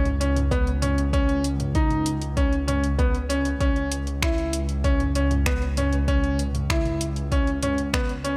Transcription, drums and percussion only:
0.05 closed hi-hat soft
0.05 mid tom medium
0.21 closed hi-hat medium
0.36 closed hi-hat soft
0.36 mid tom medium
0.51 kick loud
0.51 closed hi-hat soft
0.67 closed hi-hat soft
0.82 closed hi-hat medium
0.82 mid tom medium
0.98 closed hi-hat soft
1.13 kick loud
1.13 closed hi-hat soft
1.29 closed hi-hat soft
1.44 closed hi-hat medium
1.60 closed hi-hat soft
1.60 mid tom medium
1.75 kick loud
1.75 closed hi-hat soft
1.90 closed hi-hat soft
1.90 mid tom medium
2.06 closed hi-hat medium
2.22 closed hi-hat soft
2.37 kick loud
2.37 closed hi-hat soft
2.53 closed hi-hat soft
2.68 closed hi-hat medium
2.68 mid tom medium
2.84 closed hi-hat soft
2.99 kick loud
2.99 closed hi-hat soft
3.15 closed hi-hat soft
3.30 closed hi-hat medium
3.45 closed hi-hat soft
3.60 kick loud
3.60 closed hi-hat soft
3.76 closed hi-hat soft
3.92 closed hi-hat medium
4.07 closed hi-hat soft
4.22 finger snap medium
4.22 kick loud
4.22 closed hi-hat soft
4.38 closed hi-hat soft
4.53 closed hi-hat medium
4.69 closed hi-hat soft
4.84 kick loud
4.84 closed hi-hat soft
5.00 closed hi-hat soft
5.00 mid tom medium
5.15 closed hi-hat medium
5.31 closed hi-hat soft
5.31 mid tom medium
5.46 finger snap loud
5.46 kick loud
5.46 closed hi-hat soft
5.62 closed hi-hat soft
5.77 closed hi-hat medium
5.77 mid tom medium
5.93 closed hi-hat soft
6.08 kick loud
6.08 closed hi-hat soft
6.24 closed hi-hat soft
6.39 closed hi-hat medium
6.55 closed hi-hat soft
6.55 mid tom medium
6.70 finger snap medium
6.70 kick loud
6.70 closed hi-hat soft
6.85 closed hi-hat soft
6.85 mid tom medium
7.01 closed hi-hat medium
7.16 closed hi-hat soft
7.32 kick loud
7.32 closed hi-hat soft
7.47 closed hi-hat soft
7.63 closed hi-hat medium
7.63 mid tom medium
7.78 closed hi-hat soft
7.93 finger snap medium
7.93 kick loud
7.93 closed hi-hat soft
8.09 closed hi-hat soft
8.25 closed hi-hat medium

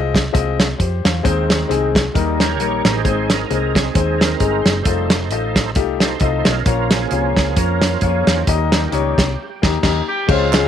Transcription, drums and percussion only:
0.15 kick medium
0.15 snare loud
0.15 closed hi-hat medium
0.35 kick loud
0.35 closed hi-hat medium
0.60 snare loud
0.60 closed hi-hat medium
0.80 kick medium
0.80 closed hi-hat medium
1.05 snare loud
1.05 closed hi-hat medium
1.25 kick loud
1.25 closed hi-hat medium
1.50 snare loud
1.50 closed hi-hat medium
1.71 closed hi-hat medium
1.95 kick medium
1.95 snare loud
1.95 closed hi-hat medium
2.15 kick loud
2.15 closed hi-hat medium
2.40 snare loud
2.40 closed hi-hat medium
2.60 closed hi-hat medium
2.85 snare medium
2.85 closed hi-hat medium
3.05 kick medium
3.05 closed hi-hat medium
3.30 snare loud
3.30 closed hi-hat medium
3.51 closed hi-hat medium
3.75 kick medium
3.75 snare medium
3.75 closed hi-hat medium
3.95 kick loud
3.95 closed hi-hat medium
4.21 snare loud
4.21 closed hi-hat medium
4.40 kick medium
4.40 closed hi-hat medium
4.66 snare medium
4.66 closed hi-hat medium
4.85 kick loud
4.85 closed hi-hat medium
5.10 snare loud
5.10 closed hi-hat medium
5.31 closed hi-hat medium
5.56 kick medium
5.56 snare medium
5.56 closed hi-hat medium
5.75 kick loud
5.75 closed hi-hat medium
6.00 snare medium
6.00 closed hi-hat medium
6.20 kick medium
6.20 closed hi-hat medium
6.45 snare medium
6.45 closed hi-hat medium
6.66 kick loud
6.66 closed hi-hat medium
6.91 snare loud
6.91 closed hi-hat medium
7.11 closed hi-hat medium
7.37 kick medium
7.37 snare loud
7.37 closed hi-hat medium
7.56 kick loud
7.56 closed hi-hat medium
7.82 snare loud
7.82 closed hi-hat medium
8.01 kick medium
8.01 closed hi-hat medium
8.27 snare loud
8.27 closed hi-hat medium
8.47 kick medium
8.47 closed hi-hat medium
8.72 snare loud
8.72 closed hi-hat medium
8.92 closed hi-hat medium
9.18 kick medium
9.18 snare medium
9.18 closed hi-hat medium
9.63 kick loud
9.63 snare loud
9.63 crash medium
9.83 kick medium
9.83 snare medium
9.83 crash medium
10.29 kick loud
10.29 crash medium
10.53 snare loud
10.53 clap medium
10.53 ride medium

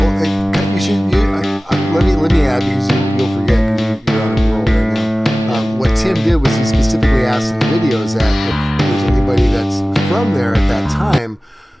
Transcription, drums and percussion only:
0.25 open hi-hat medium
0.54 snare loud
0.54 open hi-hat medium
0.84 open hi-hat medium
1.13 kick loud
1.13 open hi-hat medium
1.44 open hi-hat medium
1.72 snare loud
1.72 open hi-hat medium
2.01 kick medium
2.01 open hi-hat medium
2.30 kick loud
2.30 open hi-hat medium
2.61 open hi-hat medium
2.89 snare loud
2.89 open hi-hat medium
3.19 open hi-hat medium
3.48 kick loud
3.48 open hi-hat medium
3.78 open hi-hat medium
4.07 snare loud
4.07 open hi-hat medium
4.37 kick medium
4.37 open hi-hat medium
4.67 kick loud
4.67 open hi-hat medium
4.96 open hi-hat medium
5.26 snare loud
5.26 open hi-hat medium
5.55 open hi-hat medium
5.85 kick loud
5.85 open hi-hat medium
6.16 open hi-hat medium
6.30 kick medium
6.45 snare loud
6.45 open hi-hat medium
6.74 kick medium
6.74 open hi-hat medium
7.03 kick loud
7.03 open hi-hat medium
7.33 open hi-hat medium
7.61 snare loud
7.61 open hi-hat medium
7.91 open hi-hat medium
8.20 kick loud
8.20 open hi-hat medium
8.20 crash loud
8.79 snare loud
8.79 open hi-hat medium
9.08 kick medium
9.37 kick loud
9.37 open hi-hat medium
9.96 snare loud
9.96 open hi-hat medium
10.55 kick loud
10.55 open hi-hat medium
11.13 snare loud
11.13 open hi-hat medium

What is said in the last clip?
Well, it, you should. You I, I, let me let me add because you you'll forget because you, you're on a roll right now. Um, what Tim did was he specifically asked in the video is that if there's anybody that's from there at that time,